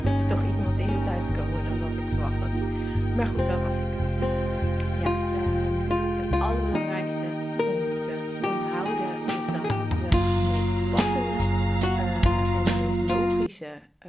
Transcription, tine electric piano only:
<<
  \new Staff \with { instrumentName = "Tine electric piano" } { \time 4/4 \key ees \mixolydian \tempo 4 = 71 <bes ees' g'>4 <bes ees' g'>4 <bes ees' f'>4 <bes ees' f' g'>4 | <aes f' g'>4 <aes f' g'>4 <aes f' g'>4 <aes f' aes'>4 | <bes ees' g'>4 <bes ees' g'>4 <bes ees' f'>4 <bes ees' g'>4 | <ges bes f'>4 <ges bes f'>4 <ges bes f''>4 <ges bes f'>4 | }
  \new Staff \with { instrumentName = "Tine electric piano" } { \clef bass \time 4/4 \key ees \mixolydian g,4. r2 r8 | r1 | ees4. r2 r8 | r1 | }
>>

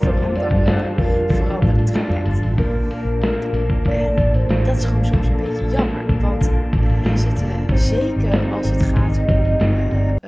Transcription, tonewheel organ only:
\new Staff \with { instrumentName = "Tonewheel organ" } { \time 4/4 \key bes \major \tempo 4 = 94 <g d' f' a''>1 | <f bes d' a''>1~ | <f bes d' a''>1 | <aes c' ees' g'>1 | }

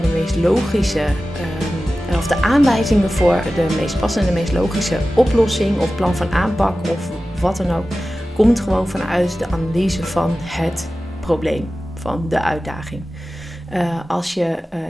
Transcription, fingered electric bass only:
\new Staff \with { instrumentName = "Fingered electric bass" } { \clef bass \time 4/4 \key d \dorian \tempo 4 = 114 g,,16 r16 d,4 g,,8 f,,4. f,,8 | e,,8 e,,4 e,,8 e,,4. c,16 r16 | d,16 r16 a,,4 d,8 d,4. d,8 | f,8 f,4 a,,8 d,8 d,4. |
g,,8 g,,4. f,,8. f,,8. a,,16 r16 | d,1~ | d,1 | }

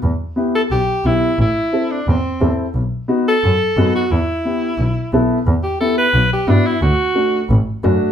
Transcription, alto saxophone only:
\new Staff \with { instrumentName = "Alto saxophone" } { \time 4/4 \key e \minor \tempo 4 = 177 r4. a'8 g'4 e'4 | e'4. d'8 c'4. r8 | r4. a'2 fis'8 | e'2. r4 |
r8 g'8 a'8 b'4 g'8 d'8 e'8 | fis'2 r2 | }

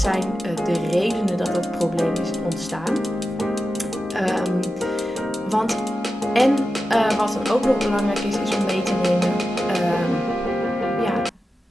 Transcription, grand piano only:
\new Staff \with { instrumentName = "Grand piano" } { \time 4/4 \key bes \dorian \tempo 4 = 170 <aes bes des' f' aes'>4. <aes bes des' f' aes'>8 r4 <aes bes des' f' aes'>4 | <aes c' des' ees' f'>4. <aes c' des' ees' g'>2 r8 | <aes bes c' ees' g'>4. <aes bes c' ees' g'>8 r4 <aes bes c' ees' g'>4 | <g bes c' ees' g'>4. <g bes c' ees' bes'>4 <g bes c' ees' bes'>4. |
<aes bes des' f' aes'>4. <aes bes des' f' aes'>8 <aes bes des' f' aes'>4. <aes bes des' f' aes'>8 | <aes bes des' f' aes'>4. <aes bes des' f' aes'>8 <aes bes des' f' aes'>4. <aes bes c' f' aes'>8 | <aes bes c' f' aes'>4 <aes bes c' f' aes'>4 <aes bes c' f' aes'>4 <aes bes c' f' aes'>4 | <g bes c' f' g'>8 <g bes c' f' g'>8 <g bes c' f' g'>8 <g bes c' f' g'>8 <g bes c' f' g'>8 <g bes c' f' g'>8 <g bes c' f' g'>8 <g bes c' f' g'>8 | }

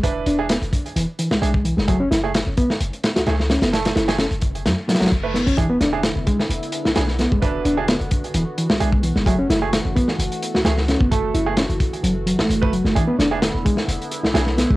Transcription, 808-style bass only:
\new Staff \with { instrumentName = "808-style bass" } { \clef bass \time 4/4 \key e \mixolydian \tempo 4 = 130 e,,8 e,,8. e,,16 r8 e,,16 r8 b,,16 b,,8. fis,,16~ | fis,,8 fis,,8. fis,,16 r8 fis,,16 r8 cis,16 cis,8. fis,,16~ | fis,,8 fis,,8. fis,,8. fis,16 r8 fis,,16 fis,,8. e,,16~ | e,,8 e,,8. e,,16 r8 e,,16 r8 b,,16 b,,8. e,,16~ |
e,,8 e,,8. e,,16 r8 e,,16 r8 b,,16 b,,8. fis,,16~ | fis,,8 fis,,8. fis,,16 r8 fis,,16 r8 cis,16 cis,8. fis,,16~ | fis,,8 fis,,8. fis,,16 r8 fis,,8. fis,,16 fis,,8. fis,,16 | r8 e,,8. e,,16 r8 e,,16 r8 b,,16 b,,8. e,,16 | }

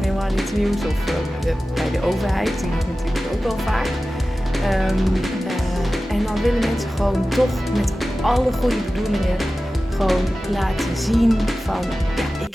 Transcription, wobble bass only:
\new Staff \with { instrumentName = "Wobble bass" } { \clef bass \time 4/4 \key e \minor \tempo 4 = 173 r4. e,,4. d,4 | b,,2~ b,,8 e,,4 r8 | r4. e,,4. d,4 | r2 r8 g,,8 r4 |
r4. e,,4. d,4 | b,,2~ b,,8 e,,4 r8 | r4. e,,4. d,4 | r4. e,,4. b,,4 |
r4. e,,4. d,4 | }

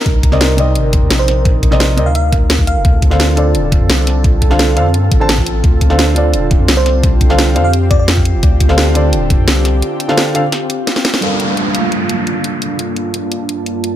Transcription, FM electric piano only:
\new Staff \with { instrumentName = "FM electric piano" } { \time 4/4 \key g \minor \tempo 4 = 172 r2. r16 c''8.~ | c''16 r4. f''16 f''8 r4 f''8~ | f''8 r2. r8 | r1 |
r2. r16 c''8.~ | c''16 r4. f''16 r8 d''16 d''16 r4 | r1 | r1 |
r1 | r1 | }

